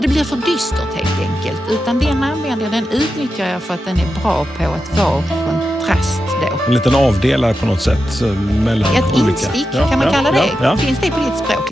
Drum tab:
RD |xxxxxxxxxxxx|xxxxxxxxxxxx|xxxxxxxxxxxx|
SD |---o-o---o--|---o-----o-o|---o-----o-o|
BD |o-o---o-----|o-o---o-----|o-o---o-----|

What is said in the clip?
det blir för dystert helt enkelt. Utan den använder jag, den utnyttjar jag för att den är bra på att vara kontrast då. En liten avdelare på något sätt eh, mellan Ett olika. instick, Ja, kan man ja, kalla det? Ja. Finns det på ditt språk?